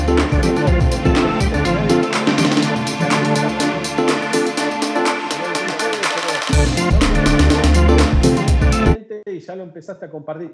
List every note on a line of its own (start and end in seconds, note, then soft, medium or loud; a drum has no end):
0.00 0.24 D2 medium
0.00 6.49 D3 medium
0.00 6.49 A3 medium
0.00 2.59 C4 medium
0.00 6.49 F4 medium
0.08 0.19 C4 medium
0.08 0.19 F4 medium
0.08 0.19 A4 loud
0.08 tambourine soft
0.18 snare loud
0.18 clap loud
0.18 closed hi-hat medium
0.18 tambourine soft
0.32 0.39 F1 loud
0.32 0.42 D3 medium
0.32 kick medium
0.32 tambourine soft
0.43 0.50 G3 medium
0.43 0.56 C4 medium
0.43 0.56 F4 medium
0.43 0.56 A4 medium
0.43 open hi-hat medium
0.43 tambourine medium
0.43 high conga medium
0.56 0.66 D3 loud
0.56 closed hi-hat soft
0.56 tambourine soft
0.67 0.79 F3 loud
0.67 kick loud
0.67 closed hi-hat medium
0.67 tambourine soft
0.80 kick loud
0.80 tambourine soft
0.80 low conga loud
0.92 closed hi-hat medium
0.92 tambourine medium
1.05 1.34 D1 loud
1.05 1.15 A3 medium
1.05 1.24 C4 medium
1.05 1.24 F4 medium
1.05 1.24 A4 loud
1.05 kick medium
1.05 tambourine soft
1.05 high conga loud
1.16 1.39 A3 medium
1.16 snare loud
1.16 clap loud
1.16 closed hi-hat medium
1.16 tambourine soft
1.40 1.49 D1 medium
1.40 1.48 G3 medium
1.40 kick medium
1.40 closed hi-hat medium
1.40 tambourine medium
1.54 1.61 D2 loud
1.54 1.64 D3 loud
1.54 tambourine soft
1.65 1.91 A1 medium
1.65 1.77 F3 loud
1.65 closed hi-hat medium
1.65 tambourine soft
1.79 high conga medium
1.89 1.98 D1 medium
1.89 2.01 F3 medium
1.89 2.03 C4 medium
1.89 2.03 F4 medium
1.89 2.03 A4 loud
1.89 snare soft
1.89 closed hi-hat medium
1.89 tambourine medium
2.03 2.13 A3 medium
2.03 closed hi-hat soft
2.03 tambourine soft
2.14 clap loud
2.14 closed hi-hat medium
2.14 tambourine soft
2.27 2.33 G3 medium
2.27 snare loud
2.27 tambourine soft
2.38 2.45 G3 medium
2.38 snare medium
2.38 closed hi-hat medium
2.38 tambourine medium
2.38 high conga medium
2.45 snare loud
2.45 closed hi-hat medium
2.52 snare medium
2.52 closed hi-hat medium
2.52 tambourine soft
2.57 snare medium
2.57 closed hi-hat medium
2.63 2.75 D3 medium
2.63 6.49 D4 medium
2.63 snare medium
2.63 closed hi-hat medium
2.63 tambourine soft
2.76 tambourine soft
2.76 low conga medium
2.87 closed hi-hat medium
2.87 tambourine medium
2.99 3.29 D1 medium
2.99 3.24 D3 medium
2.99 tambourine soft
2.99 high conga loud
3.11 snare medium
3.11 clap loud
3.11 closed hi-hat medium
3.11 tambourine soft
3.25 3.34 D3 medium
3.25 closed hi-hat soft
3.35 3.44 D1 medium
3.35 3.48 D3 medium
3.35 closed hi-hat medium
3.35 tambourine medium
3.49 3.59 D2 loud
3.49 tambourine soft
3.60 3.71 D2 soft
3.60 3.72 D3 medium
3.60 snare medium
3.60 closed hi-hat medium
3.60 tambourine soft
3.73 4.14 D2 medium
3.73 high conga medium
3.84 closed hi-hat medium
3.84 tambourine medium
3.98 4.21 D3 medium
3.98 4.09 C4 medium
3.98 4.09 F4 medium
3.98 4.09 A4 loud
3.98 tambourine soft
4.09 snare medium
4.09 clap loud
4.09 closed hi-hat medium
4.09 tambourine soft
4.22 4.29 F1 loud
4.22 4.32 D3 medium
4.22 tambourine soft
4.32 4.45 D3 medium
4.32 4.47 C4 medium
4.32 4.47 F4 medium
4.32 4.47 A4 medium
4.32 open hi-hat medium
4.32 tambourine medium
4.32 high conga medium
4.47 closed hi-hat soft
4.47 tambourine soft
4.57 4.70 D3 medium
4.57 snare medium
4.57 closed hi-hat medium
4.57 tambourine soft
4.71 tambourine soft
4.71 low conga medium
4.82 snare medium
4.82 closed hi-hat medium
4.82 tambourine medium
4.95 5.24 D1 loud
4.95 5.05 D3 medium
4.95 5.14 C4 medium
4.95 5.14 F4 medium
4.95 5.14 A4 loud
4.95 tambourine soft
4.95 high conga loud
5.06 5.18 D3 medium
5.06 snare medium
5.06 clap loud
5.06 closed hi-hat medium
5.06 tambourine soft
5.31 5.39 D1 medium
5.31 snare medium
5.31 closed hi-hat medium
5.31 tambourine medium
5.44 5.51 D2 loud
5.44 5.53 D3 medium
5.44 tambourine soft
5.55 5.81 A1 medium
5.55 5.67 D3 medium
5.55 snare medium
5.55 closed hi-hat medium
5.55 tambourine soft
5.68 snare medium
5.68 high conga medium
5.79 5.88 D1 medium
5.79 5.92 D3 medium
5.79 snare medium
5.79 closed hi-hat medium
5.79 tambourine medium
5.93 snare medium
5.93 closed hi-hat soft
5.93 tambourine soft
6.04 6.16 D3 medium
6.04 snare loud
6.04 clap loud
6.04 closed hi-hat medium
6.04 tambourine soft
6.11 snare medium
6.17 snare medium
6.17 tambourine soft
6.23 snare medium
6.28 6.40 D3 medium
6.28 snare loud
6.28 closed hi-hat medium
6.28 tambourine medium
6.28 high conga loud
6.35 snare loud
6.42 snare loud
6.42 tambourine soft
6.47 snare loud
6.53 6.65 D3 medium
6.53 8.96 D3 medium
6.53 8.96 A3 medium
6.53 8.96 C4 medium
6.53 8.96 F4 medium
6.53 kick loud
6.53 closed hi-hat medium
6.53 crash medium
6.53 tambourine soft
6.66 snare soft
6.66 tambourine soft
6.66 low conga medium
6.77 6.89 F3 loud
6.77 closed hi-hat medium
6.77 tambourine medium
6.91 7.19 D1 loud
6.91 kick medium
6.91 tambourine soft
6.91 high conga medium
7.02 snare loud
7.02 clap loud
7.02 closed hi-hat medium
7.02 tambourine soft
7.15 7.49 D3 loud
7.15 closed hi-hat soft
7.26 7.34 D1 medium
7.26 snare loud
7.26 closed hi-hat medium
7.26 tambourine medium
7.39 7.50 D2 loud
7.39 snare loud
7.39 closed hi-hat medium
7.39 tambourine soft
7.50 7.61 D2 soft
7.50 7.62 D3 medium
7.50 snare loud
7.50 closed hi-hat medium
7.50 tambourine soft
7.64 8.04 D2 medium
7.64 snare loud
7.64 closed hi-hat medium
7.64 tambourine soft
7.64 high conga medium
7.75 7.87 F3 loud
7.75 closed hi-hat medium
7.75 tambourine medium
7.88 7.99 C4 medium
7.88 7.98 D4 medium
7.88 7.99 F4 medium
7.88 7.99 A4 loud
7.88 tambourine soft
7.99 snare loud
7.99 clap loud
7.99 closed hi-hat medium
7.99 tambourine soft
8.13 8.19 F1 loud
8.13 kick loud
8.23 8.36 C3 medium
8.23 8.37 C4 medium
8.23 8.37 F4 medium
8.23 8.37 A4 medium
8.23 open hi-hat medium
8.23 tambourine medium
8.23 high conga loud
8.37 8.43 F3 medium
8.37 closed hi-hat soft
8.37 tambourine soft
8.48 kick loud
8.48 closed hi-hat medium
8.48 tambourine soft
8.62 8.72 D3 loud
8.62 kick loud
8.62 tambourine soft
8.62 low conga medium
8.72 8.85 A3 medium
8.72 closed hi-hat medium
8.72 tambourine medium
8.86 8.96 D1 medium
8.86 8.96 D3 loud
8.86 8.96 C4 medium
8.86 8.96 F4 medium
8.86 8.96 A4 loud
8.86 kick medium
8.86 tambourine soft
8.86 high conga loud